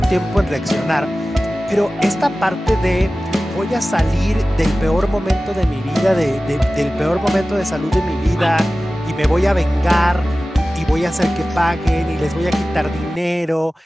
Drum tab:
CC |x---------------|----------------|----------------|----------------|
RD |----b---b---b---|b---b---b---b---|b---b---b---b---|b---b---b---b---|
SD |----oo------o---|----oo------o-o-|----oo------o-o-|----o-------o---|
BD |o-o-----o-------|o-o-----o-------|o-o-----o-------|o-o-----o-------|

CC |x---------------|
RD |----b---b---b---|
SD |----oo------o---|
BD |o-o-----o-------|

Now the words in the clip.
tiempo en reaccionar, pero esta parte de voy a salir del peor momento de mi vida, de, del peor momento de salud de mi vida, y me voy a vengar, y, voy a hacer que paguen, y les voy a quitar dinero,